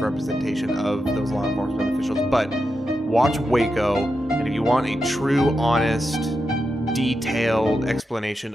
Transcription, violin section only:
0.30 0.38 D#5 soft
0.68 0.76 D#5 soft
1.06 1.14 D#5 soft
1.43 1.51 D#5 soft
1.80 1.88 D#5 medium
2.16 2.24 D#5 medium
2.51 2.59 D#5 medium
2.87 2.95 D#5 soft
3.24 3.32 F5 medium
3.59 3.67 F5 medium
3.95 4.03 F5 medium
4.30 4.38 F5 medium
4.66 4.74 F5 medium
5.02 5.10 F5 medium
5.38 5.46 G5 medium
5.76 5.84 G5 medium
6.13 6.21 G5 medium
6.50 6.58 G5 medium
6.87 6.95 G5 soft
7.27 7.35 G5 soft
7.66 7.74 D#5 soft

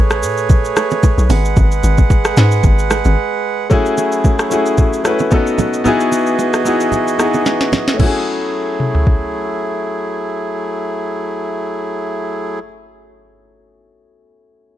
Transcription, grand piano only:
3.70 4.36 A3 loud
3.70 4.36 C#4 loud
3.70 4.37 E4 loud
3.70 4.37 F#4 medium
3.70 4.37 G#4 loud
4.50 4.95 A3 medium
4.50 4.95 C#4 medium
4.50 4.96 E4 medium
4.50 4.96 F#4 medium
4.50 4.96 G#4 medium
5.04 5.31 A3 medium
5.04 5.30 C#4 medium
5.04 5.32 E4 medium
5.04 5.32 F#4 medium
5.04 5.33 B4 medium
5.31 5.75 B3 medium
5.31 5.76 C#4 medium
5.31 5.76 D#4 medium
5.31 5.76 F#4 medium
5.31 5.77 A4 medium
5.84 6.50 B3 loud
5.84 6.51 D#4 loud
5.84 6.51 E4 loud
5.84 6.51 F#4 loud
5.84 6.52 G#4 loud
6.64 7.09 B3 medium
6.64 7.09 D#4 medium
6.64 7.10 E4 medium
6.64 7.10 F#4 medium
6.64 7.11 G#4 medium
7.18 7.84 B3 medium
7.18 7.84 D#4 medium
7.18 7.85 E4 medium
7.18 7.85 F#4 medium
7.18 7.86 G#4 medium
7.93 12.53 A3 medium
7.93 12.56 C#4 medium
8.00 12.60 E4 medium
8.00 12.63 F#4 medium
8.06 12.66 G#4 medium

